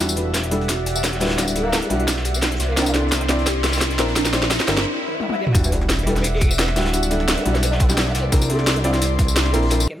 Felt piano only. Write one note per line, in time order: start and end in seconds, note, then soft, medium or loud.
0.00 0.15 G3 medium
0.00 0.15 D4 medium
0.00 0.15 E4 medium
0.00 0.15 F#4 loud
0.17 0.50 G3 medium
0.17 0.50 D4 medium
0.17 0.50 E4 medium
0.17 0.50 F#4 medium
0.51 0.67 G3 medium
0.51 0.68 D4 medium
0.51 0.68 E4 medium
0.51 0.68 A4 loud
1.21 1.36 G3 medium
1.21 1.36 D4 medium
1.21 1.37 E4 medium
1.21 1.37 F#4 loud
1.38 1.54 G3 medium
1.38 1.54 D4 medium
1.38 1.54 E4 medium
1.38 1.54 F#4 medium
1.55 1.88 G3 medium
1.55 1.89 D4 medium
1.55 1.89 E4 medium
1.55 1.89 A4 medium
1.90 2.06 G3 medium
1.90 2.06 D4 medium
1.90 2.06 E4 medium
1.90 2.07 F#4 medium
2.76 2.92 C4 medium
2.76 2.92 D4 medium
2.76 2.93 E4 medium
2.76 2.93 A#4 loud
2.94 3.27 C4 medium
2.94 3.27 D4 medium
2.94 3.27 E4 medium
2.94 3.27 A4 medium
3.29 3.45 C4 loud
3.29 3.45 D4 medium
3.29 3.45 E4 medium
3.29 3.45 D5 loud
3.98 4.14 C4 medium
3.98 4.14 D4 medium
3.98 4.14 E4 medium
3.98 4.14 A#4 loud
4.16 4.31 C4 medium
4.16 4.31 D4 medium
4.16 4.32 E4 medium
4.16 4.32 A#4 medium
4.33 4.66 C4 medium
4.33 4.66 D4 medium
4.33 4.66 E4 medium
4.33 4.66 D5 medium
4.68 4.84 C4 medium
4.68 4.84 D4 medium
4.68 4.84 E4 medium
4.68 4.84 A#4 medium
5.54 5.70 G3 medium
5.54 5.70 D4 medium
5.54 5.70 E4 medium
5.54 5.70 F#4 loud
5.72 6.05 G3 medium
5.72 6.05 D4 medium
5.72 6.05 E4 medium
5.72 6.05 F#4 medium
6.06 6.22 G3 loud
6.06 6.23 D4 medium
6.06 6.23 E4 medium
6.06 6.23 A4 loud
6.76 6.91 G3 medium
6.76 6.91 D4 medium
6.76 6.92 E4 medium
6.76 6.92 F#4 loud
6.93 7.09 G3 medium
6.93 7.09 D4 medium
6.93 7.09 E4 medium
6.93 7.09 F#4 medium
7.10 7.43 G3 medium
7.10 7.43 D4 medium
7.10 7.44 E4 medium
7.10 7.44 A4 medium
7.45 7.61 G3 medium
7.45 7.61 D4 medium
7.45 7.62 E4 medium
7.45 7.62 F#4 loud
7.89 7.99 G3 medium
7.89 7.99 D4 medium
7.89 7.99 E4 medium
7.89 7.99 G4 loud
8.32 8.47 C4 medium
8.32 8.47 D4 medium
8.32 8.48 E4 medium
8.32 8.48 A#4 loud
8.49 8.82 C4 medium
8.49 8.82 D4 medium
8.49 8.82 E4 medium
8.49 8.83 A4 medium
8.84 9.00 C4 medium
8.84 9.00 D4 medium
8.84 9.00 E4 medium
8.84 9.00 D5 loud
9.53 9.69 C4 medium
9.53 9.69 D4 medium
9.53 9.69 E4 medium
9.53 9.69 A#4 loud
9.71 9.86 C4 medium
9.71 9.86 D4 medium
9.71 9.86 E4 medium
9.71 9.87 A#4 medium